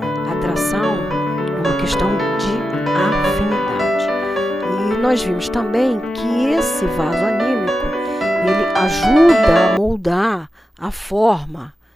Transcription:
\new Staff \with { instrumentName = "Grand piano" } { \time 3/4 \key d \major \tempo 4 = 110 << { b'8 a'8 d''8 cis''8 b'8 a'8 | cis''8 b'8 a'4~ a'16 b'16 cis''16 d''16 | cis''8 b'8 e''8 d''8 cis''8 b'8 | a'2~ a'8 r8 |
cis''8 b'8 e''8 d''8 cis''8 b'8 | e''8 d''8 g''8 fis''16 d''16 e''16 d''16 cis''8 | } \\ { d16 a16 fis16 d'16 d16 a16 fis16 d'16 d16 a16 fis16 d'16 | cis16 a16 g16 e'16 cis16 a16 g16 e'16 d16 d'16 fis16 fis'16 | g16 d'16 b16 g'16 g16 d'16 b16 g'16 g16 d'16 b16 g'16 | a16 d'16 fis'16 d'16 a16 fis'16 d'16 fis'16 a16 e'16 cis'16 a'16 |
b16 d'16 fis'16 d'16 b16 fis'16 d'16 fis'16 b16 d'16 fis'16 d'16 | g16 e'16 d'16 e'16 g16 d'16 e'16 d'16 a16 e'16 cis'16 e'16 | } >> }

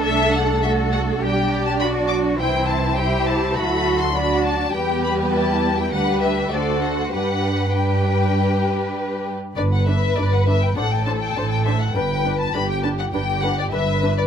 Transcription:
<<
  \new Staff \with { instrumentName = "Violin section" } { \time 4/4 \key g \major \tempo 4 = 101 e''8 fis''8 e''8 fis''8 g''8. a''16 b''8 d'''8 | g''8 a''8 g''8 a''8 b''8. c'''16 b''8 a''8 | g''8 b''8 a''8. g''16 fis''8 e''8 d''8 fis''8 | fis''4 g''2~ g''8 r8 |
d''16 fis''16 e''8 d''16 fis''16 e''16 g''16 fis''16 g''16 a''16 g''16 a''16 g''16 e''16 fis''16 | g''8. a''16 b''16 g''16 a''16 fis''16 g''8 fis''16 d''16 e''8. d''16 | }
  \new Staff \with { instrumentName = "Violin section" } { \time 4/4 \key g \major << { r2 d''2 | c''2 a'4 d''4 | b'2 b'4 c''4 | b'4 b'2~ b'8 r8 |
b'2 a'2 | b'4 g'4 g'4 b'4 | } \\ { a'4 fis'4 g'4 d'4 | c'4 e'4 fis'4 fis'4 | g'2 g'4 fis'4 | g'4 g'2~ g'8 r8 |
r1 | r1 | } >> }
  \new Staff \with { instrumentName = "Cello section" } { \time 4/4 \key g \major a'4 a'4 g'4 fis'4 | e'4 g'4 fis'4 d'4 | g'4 e'4 b'4 a'4 | b'2.~ b'8 r8 |
g,4 g,4 a,4 a,4 | g,4 g,4 g,4 g,4 | }
  \new Staff \with { instrumentName = "Viola section" } { \time 4/4 \key g \major << { d'2 d'2 | e'4 e'2 d'4 | b2 d'4 d'4 | d'4 d'2~ d'8 r8 |
b'8 b'8 b'8 b'8 c''8 c''8 c''8 c''8 | b'8 b'8 b'8 b'8 b'8 b'8 b'8 b'8 | } \\ { a4 a4 g4 fis4 | e4 g4 fis4 fis4 | g2 g4 a4 | g4 g2~ g8 r8 |
d'8 d'8 d'8 d'8 d'8 d'8 d'8 d'8 | d'8 d'8 d'8 d'8 d'8 d'8 d'8 d'8 | } >> }
  \new Staff \with { instrumentName = "Double bass section" } { \clef bass \time 4/4 \key g \major c,2 b,,2 | c,2 d,2 | e,2 d,4 d,4 | g,2.~ g,8 r8 |
g,,4 g,,4 a,,4 a,,4 | g,,4 g,,4 g,,4 g,,4 | }
>>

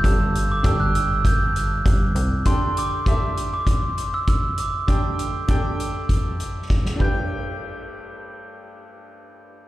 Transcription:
<<
  \new Staff \with { instrumentName = "Glockenspiel" } { \time 4/4 \key g \major \tempo 4 = 99 e'''8. d'''16 e'''16 fis'''16 e'''8 g'''4. r8 | c'''8 d'''8 d'''8. d'''4 e'''16 e'''8 d'''8~ | d'''2. r8 g'''8~ | g'''1 | }
  \new Staff \with { instrumentName = "Upright piano" } { \time 4/4 \key g \major <d' g' a' a''>4 <d' g' a' g''>4. r4. | <d' g' a' g''>4 <d' g' a' e''>4. r4. | <d' g' a' g''>4 <d' g' a' g''>4. r4 <d' g' b' g''>8~ | <d' g' b' g''>1 | }
  \new Staff \with { instrumentName = "Upright piano" } { \clef bass \time 4/4 \key g \major g,4. r2 r8 | d4. r2 r8 | d4. r2 g,8~ | g,1 | }
  \new Staff \with { instrumentName = "Analog synth bass" } { \clef bass \time 4/4 \key g \major g,,4 g,,2 g,,8 c,8 | r1 | r1 | r1 | }
  \new DrumStaff \with { instrumentName = "Drums" } \drummode { \time 4/4 <hh bd>8 hh8 <hh bd>8 hh8 <hh bd>8 hh8 <hh bd>8 hh8 | <hh bd>8 hh8 <hh bd>8 hh8 <hh bd>8 hh8 <hh bd>8 hh8 | <hh bd>8 hh8 <hh bd>8 hh8 <hh bd>8 hh8 <bd sn>16 sn16 <bd cymr>8 | r4 r4 r4 r4 | }
>>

